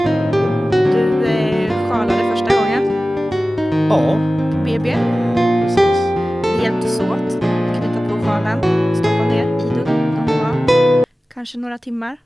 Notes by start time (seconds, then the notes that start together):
0.04 A2 D#3 C4 D#4
0.33 G4
0.44 A#2
0.70 C3 F#4
0.85 D3 F#3 C4
1.12 C4
1.26 D#3
1.52 F#3
1.67 G2 G3 A#3 D4 F4
1.94 A#3
2.09 G3 F4
2.49 D3 G4
2.76 D4
2.90 G3
3.17 D4
3.31 G#2 F#4
3.58 D#4
3.72 D#3
3.99 C4
4.12 G#2
4.39 C4
4.53 F#2
4.80 G#2
4.93 A#2 F3 A#3 D4 G4
5.35 F3 F4
5.61 A#3
5.76 F2 G4
6.16 F3
6.44 A4
6.58 B2 F#3 A3 D4
6.85 A3
7.00 F#3 D4
7.27 A3
7.41 A#2 F3 G#3 D4 G#4
7.69 G#3
7.81 F3 D4
8.09 G#3
8.22 A2 E3 G#3 C#4 G#4
8.63 E3 F#4
9.04 A2 G#4
9.30 C#4
9.44 A2
9.70 B2
9.85 C3 D#3 A#3 D#4 G4
10.12 A#3
10.27 D3 A4
10.53 C3
10.67 B2 D#3 B3 F4 B4